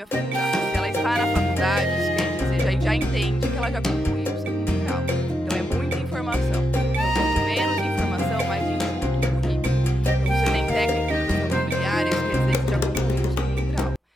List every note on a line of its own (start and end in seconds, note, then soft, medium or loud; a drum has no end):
0.11 0.31 C3 medium
0.11 0.46 C3 medium
0.11 0.32 D#3 medium
0.11 0.32 A#3 medium
0.11 0.46 C4 medium
0.11 0.32 C4 medium
0.11 0.22 G4 medium
0.11 0.31 G4 medium
0.11 0.46 C5 medium
0.11 0.19 D#5 medium
0.11 cowbell loud
0.11 high conga soft
0.32 0.52 A#3 soft
0.32 0.53 C4 soft
0.32 0.52 G4 medium
0.32 0.91 A#4 loud
0.32 0.92 G5 loud
0.32 high conga soft
0.32 claves medium
0.52 0.93 C3 medium
0.52 0.93 D#3 medium
0.52 0.88 D#3 medium
0.52 0.93 A#3 medium
0.52 0.94 C4 medium
0.52 0.88 D#4 medium
0.52 0.94 G4 medium
0.52 0.88 G4 medium
0.52 cowbell medium
0.52 high conga loud
0.74 1.32 G2 medium
0.74 cowbell medium
0.74 high conga soft
0.94 1.12 D#3 medium
0.94 1.12 D#4 medium
0.94 1.12 G4 medium
0.94 1.05 A#4 medium
0.94 1.02 G5 loud
0.94 muted steel-string acoustic guitar stroke medium
0.94 cowbell loud
0.94 high conga soft
1.14 1.50 D#3 medium
1.14 1.35 A#3 soft
1.14 1.35 C4 soft
1.14 1.50 D#4 medium
1.14 1.34 G4 medium
1.14 1.50 G4 medium
1.14 1.54 A#4 medium
1.14 1.54 F5 loud
1.14 high conga soft
1.14 claves medium
1.35 2.33 F2 medium
1.35 1.56 C3 medium
1.35 1.56 D#3 medium
1.35 1.56 A#3 medium
1.35 1.56 C4 medium
1.35 1.54 G4 medium
1.35 cowbell medium
1.35 high conga medium
1.56 1.91 C3 medium
1.56 1.77 A#3 soft
1.56 1.77 C4 medium
1.56 1.92 C4 medium
1.56 1.76 G4 medium
1.56 2.77 G#4 medium
1.56 1.92 C5 medium
1.56 2.77 D#5 loud
1.56 cowbell medium
1.76 1.97 C3 medium
1.76 1.97 D#3 medium
1.76 1.97 G#3 medium
1.76 1.97 C4 medium
1.76 1.96 F4 medium
1.76 cowbell loud
1.76 high conga soft
1.76 claves medium
1.97 2.32 D#3 medium
1.97 2.17 G#3 soft
1.97 2.18 C4 medium
1.97 2.33 D#4 medium
1.97 2.18 F4 medium
1.97 2.33 F4 medium
1.97 high conga soft
2.17 2.57 C3 medium
2.17 2.58 D#3 medium
2.17 2.58 G#3 medium
2.17 2.58 C4 medium
2.17 2.58 F4 medium
2.17 cowbell medium
2.17 high conga loud
2.39 2.98 C2 medium
2.39 2.74 C3 medium
2.39 2.74 C4 medium
2.39 2.74 C5 medium
2.39 cowbell medium
2.39 high conga soft
2.59 muted steel-string acoustic guitar stroke medium
2.59 cowbell loud
2.59 high conga soft
2.59 low conga medium
2.59 claves medium
2.80 2.98 D#3 medium
2.80 3.01 G#3 soft
2.80 3.01 C4 medium
2.80 2.98 D#4 medium
2.80 3.00 F4 medium
2.80 2.98 F4 medium
2.80 high conga soft
3.01 3.99 C2 medium
3.01 3.21 C3 medium
3.01 3.36 C3 medium
3.01 3.22 D#3 medium
3.01 3.22 G#3 medium
3.01 3.36 C4 medium
3.01 3.21 C4 medium
3.01 3.20 F4 medium
3.01 3.36 C5 medium
3.01 cowbell medium
3.01 high conga soft
3.01 claves medium
3.21 3.43 G#3 soft
3.21 3.42 C4 soft
3.21 3.42 F4 medium
3.21 cowbell medium
3.21 high conga soft
3.42 3.63 C3 medium
3.42 3.77 C3 medium
3.42 3.63 D#3 medium
3.42 3.63 A#3 medium
3.42 3.77 C4 medium
3.42 3.63 C4 medium
3.42 3.62 G4 medium
3.42 3.77 C5 medium
3.42 cowbell loud
3.42 high conga soft
3.63 3.84 A#3 soft
3.63 3.84 C4 soft
3.63 3.84 G4 medium
3.63 high conga soft
3.63 claves medium
3.84 4.24 C3 medium
3.84 4.18 D#3 medium
3.84 4.24 D#3 medium
3.84 4.24 A#3 medium
3.84 4.25 C4 medium
3.84 4.19 D#4 medium
3.84 4.19 G4 medium
3.84 4.25 G4 medium
3.84 cowbell medium
3.84 high conga loud
4.05 4.64 G2 loud
4.05 cowbell medium
4.05 high conga soft
4.25 4.43 D#3 medium
4.25 4.43 D#4 medium
4.25 4.43 G4 medium
4.25 muted steel-string acoustic guitar stroke medium
4.25 cowbell loud
4.25 high conga soft
4.46 4.80 D#3 medium
4.46 4.67 A#3 soft
4.46 4.67 C4 soft
4.46 4.81 D#4 medium
4.46 4.66 G4 medium
4.46 4.81 G4 medium
4.46 high conga soft
4.46 claves medium
4.67 5.65 F2 medium
4.67 4.87 C3 medium
4.67 4.87 D#3 medium
4.67 4.87 A#3 medium
4.67 4.88 C4 medium
4.67 4.86 G4 medium
4.67 cowbell medium
4.67 high conga medium
4.88 5.22 C3 medium
4.88 5.08 A#3 soft
4.88 5.08 C4 soft
4.88 5.22 C4 medium
4.88 5.08 G4 medium
4.88 5.23 C5 medium
4.88 cowbell medium
5.08 5.28 C3 medium
5.08 5.28 D#3 medium
5.08 5.29 G#3 medium
5.08 5.28 C4 medium
5.08 5.27 F4 medium
5.08 cowbell loud
5.08 high conga soft
5.08 claves medium
5.28 5.63 D#3 medium
5.28 5.49 G#3 soft
5.28 5.49 C4 soft
5.28 5.63 D#4 medium
5.28 5.49 F4 medium
5.28 5.64 F4 medium
5.28 high conga soft
5.49 5.90 C3 medium
5.49 5.90 D#3 medium
5.49 5.90 G#3 medium
5.49 5.91 C4 medium
5.49 5.91 F4 medium
5.49 cowbell medium
5.49 high conga loud
5.70 6.29 F2 medium
5.70 6.04 C3 medium
5.70 6.05 C4 medium
5.70 6.05 C5 medium
5.70 cowbell medium
5.70 high conga soft
5.91 muted steel-string acoustic guitar stroke medium
5.91 cowbell loud
5.91 high conga soft
5.91 low conga medium
5.91 claves medium
6.11 6.29 D#3 medium
6.11 6.32 G#3 soft
6.11 6.32 C4 soft
6.11 6.29 D#4 medium
6.11 6.32 F4 soft
6.11 6.29 F4 medium
6.11 high conga soft
6.32 7.30 C2 medium
6.32 6.52 C3 medium
6.32 6.67 C3 medium
6.32 6.53 D#3 medium
6.32 6.53 G#3 medium
6.32 6.67 C4 medium
6.32 6.53 C4 loud
6.32 6.52 F4 medium
6.32 6.67 C5 medium
6.32 cowbell medium
6.32 high conga soft
6.32 claves medium
6.53 6.73 G#3 soft
6.53 6.73 C4 soft
6.53 6.73 F4 medium
6.53 cowbell medium
6.53 high conga soft
6.73 6.93 C3 medium
6.73 7.09 C3 medium
6.73 6.94 D#3 medium
6.73 6.94 A#3 medium
6.73 6.94 C4 medium
6.73 7.09 C4 medium
6.73 6.93 G4 medium
6.73 6.85 A#4 medium
6.73 7.09 C5 medium
6.73 6.81 G5 medium
6.73 cowbell loud
6.73 high conga soft
6.94 7.15 A#3 soft
6.94 7.15 C4 soft
6.94 7.15 G4 medium
6.94 7.53 D#5 medium
6.94 7.53 A#5 loud
6.94 high conga soft
6.94 claves medium
7.15 7.55 C3 medium
7.15 7.56 D#3 medium
7.15 7.50 D#3 medium
7.15 7.56 A#3 medium
7.15 7.56 C4 medium
7.15 7.50 D#4 medium
7.15 7.56 G4 medium
7.15 7.50 G4 medium
7.15 cowbell medium
7.15 high conga loud
7.36 7.94 G2 loud
7.36 cowbell medium
7.36 high conga soft
7.56 7.74 D#3 medium
7.56 7.75 D#4 medium
7.56 7.75 G4 medium
7.56 7.76 D#5 medium
7.56 7.80 A#5 loud
7.56 muted steel-string acoustic guitar stroke medium
7.56 cowbell loud
7.56 high conga soft
7.76 8.11 D#3 medium
7.76 7.97 A#3 soft
7.76 7.97 C4 soft
7.76 8.12 D#4 medium
7.76 7.97 G4 soft
7.76 8.12 G4 medium
7.76 8.18 A#4 medium
7.76 8.19 G5 loud
7.76 high conga soft
7.76 claves medium
7.97 8.96 F2 medium
7.97 8.18 C3 medium
7.97 8.18 D#3 medium
7.97 8.18 A#3 medium
7.97 8.18 C4 medium
7.97 8.17 G4 medium
7.97 cowbell medium
7.97 high conga medium
8.18 8.53 C3 medium
8.18 8.39 A#3 soft
8.18 8.53 C4 medium
8.18 8.39 C4 soft
8.18 8.38 G4 medium
8.18 9.39 G#4 medium
8.18 8.53 C5 loud
8.18 9.39 F5 loud
8.18 cowbell medium
8.18 high conga medium
8.39 8.59 C3 medium
8.39 8.59 D#3 medium
8.39 8.60 G#3 medium
8.39 8.60 C4 medium
8.39 8.59 F4 medium
8.39 cowbell loud
8.39 high conga soft
8.39 claves medium
8.60 8.94 D#3 medium
8.60 8.80 G#3 soft
8.60 8.80 C4 soft
8.60 8.95 D#4 medium
8.60 8.80 F4 medium
8.60 8.95 F4 medium
8.60 high conga soft
8.80 9.21 C3 medium
8.80 9.21 D#3 medium
8.80 9.21 G#3 medium
8.80 9.22 C4 medium
8.80 9.22 F4 medium
8.80 cowbell medium
8.80 high conga loud
9.01 9.60 C2 loud
9.01 9.36 C3 medium
9.01 9.36 C4 medium
9.01 9.36 C5 medium
9.01 cowbell medium
9.01 high conga soft
9.22 muted steel-string acoustic guitar stroke medium
9.22 cowbell loud
9.22 high conga soft
9.22 low conga medium
9.22 claves medium
9.43 9.61 D#3 medium
9.43 9.63 G#3 soft
9.43 9.63 C4 soft
9.43 9.61 D#4 medium
9.43 9.63 F4 medium
9.43 9.61 F4 medium
9.43 high conga soft
9.43 low conga medium
9.63 10.61 C2 medium
9.63 9.98 C3 medium
9.63 9.84 C3 medium
9.63 9.84 D#3 medium
9.63 9.84 G#3 medium
9.63 9.98 C4 medium
9.63 9.84 C4 medium
9.63 9.83 F4 medium
9.63 9.98 C5 medium
9.63 cowbell medium
9.63 high conga soft
9.63 claves medium
9.84 10.04 G#3 soft
9.84 10.04 C4 soft
9.84 10.04 F4 soft
9.84 cowbell medium
9.84 high conga soft
10.04 10.24 C3 medium
10.04 10.39 C3 medium
10.04 10.25 D#3 medium
10.04 10.25 A#3 medium
10.04 10.39 C4 medium
10.04 10.25 C4 medium
10.04 10.23 G4 medium
10.04 10.15 G4 medium
10.04 10.39 C5 medium
10.04 10.13 D#5 loud
10.04 cowbell loud
10.04 high conga soft
10.24 10.46 A#3 soft
10.24 10.46 C4 soft
10.24 10.45 G4 medium
10.24 10.65 A#4 medium
10.24 10.71 G5 loud
10.24 high conga soft
10.24 claves medium
10.46 10.87 C3 medium
10.46 10.87 D#3 medium
10.46 10.81 D#3 medium
10.46 10.87 A#3 medium
10.46 10.87 C4 medium
10.46 10.81 D#4 medium
10.46 10.81 G4 medium
10.46 10.87 G4 medium
10.46 cowbell medium
10.46 high conga loud
10.67 11.26 D#2 loud
10.67 11.10 A#4 loud
10.67 11.12 F5 loud
10.67 cowbell medium
10.67 high conga soft
10.88 11.05 D#3 medium
10.88 11.05 D#4 medium
10.88 11.05 G4 medium
10.88 muted steel-string acoustic guitar stroke medium
10.88 cowbell loud
10.88 high conga soft
11.08 11.43 D#3 medium
11.08 11.28 A#3 soft
11.08 11.29 C4 soft
11.08 11.43 D#4 medium
11.08 11.29 G4 medium
11.08 11.43 G4 medium
11.08 11.51 G4 medium
11.08 11.49 D#5 medium
11.08 high conga soft
11.08 claves medium
11.29 12.27 F2 medium
11.29 11.49 C3 medium
11.29 11.50 D#3 medium
11.29 11.50 A#3 medium
11.29 11.50 C4 medium
11.29 11.48 G4 medium
11.29 cowbell medium
11.29 high conga medium
11.50 11.85 C3 medium
11.50 11.71 A#3 soft
11.50 11.70 C4 soft
11.50 11.85 C4 medium
11.50 11.70 D#4 medium
11.50 11.70 G4 soft
11.50 11.69 C5 loud
11.50 11.85 C5 medium
11.50 cowbell medium
11.50 high conga medium
11.70 11.91 C3 medium
11.70 11.91 D#3 medium
11.70 11.91 G#3 medium
11.70 11.92 C4 medium
11.70 12.92 D#4 medium
11.70 11.91 F4 medium
11.70 12.91 C5 medium
11.70 cowbell loud
11.70 high conga soft
11.70 claves medium
11.91 12.26 D#3 medium
11.91 12.12 G#3 soft
11.91 12.12 C4 soft
11.91 12.26 D#4 medium
11.91 12.12 F4 soft
11.91 12.27 F4 medium
11.91 high conga soft
12.12 12.53 C3 medium
12.12 12.53 D#3 medium
12.12 12.53 G#3 medium
12.12 12.54 C4 medium
12.12 12.54 F4 medium
12.12 cowbell medium
12.12 high conga loud
12.32 12.91 C2 medium
12.32 12.67 C3 medium
12.32 12.67 C4 medium
12.32 12.68 C5 medium
12.32 cowbell medium
12.32 high conga soft
12.53 muted steel-string acoustic guitar stroke medium
12.53 cowbell loud
12.53 high bongo medium
12.53 high conga soft
12.53 low conga medium
12.53 claves medium
12.68 low bongo loud
12.74 12.92 D#3 medium
12.74 12.95 G#3 soft
12.74 12.95 C4 soft
12.74 12.92 D#4 medium
12.74 12.95 F4 soft
12.74 12.92 F4 medium
12.74 high conga soft
12.74 low conga medium
12.82 low bongo loud
12.95 13.93 C2 medium
12.95 13.15 C3 medium
12.95 13.29 C3 medium
12.95 13.15 D#3 medium
12.95 13.16 G#3 medium
12.95 13.29 C4 medium
12.95 13.16 C4 medium
12.95 13.14 F4 medium
12.95 13.29 C5 medium
12.95 cowbell medium
12.95 low bongo medium
12.95 high conga soft
12.95 claves medium
13.10 low bongo medium
13.15 13.37 G#3 soft
13.15 13.37 C4 soft
13.15 13.36 F4 soft
13.15 cowbell medium
13.15 high conga soft
13.24 low bongo medium
13.36 13.57 C3 medium
13.36 13.71 C3 medium
13.36 13.57 D#3 medium
13.36 13.57 A#3 medium
13.36 13.71 C4 medium
13.36 13.56 C4 medium
13.36 13.55 G4 medium
13.36 13.71 C5 medium
13.36 high bongo medium
13.36 high conga soft
13.57 13.96 D#3 medium
13.57 13.96 A#3 medium
13.57 13.96 C4 medium
13.57 13.96 G4 medium
13.57 high bongo soft
13.57 high conga soft
13.57 claves medium
13.78 13.95 C3 medium
13.78 13.96 C4 medium
13.78 13.96 C5 medium
13.78 high bongo medium
13.78 high conga medium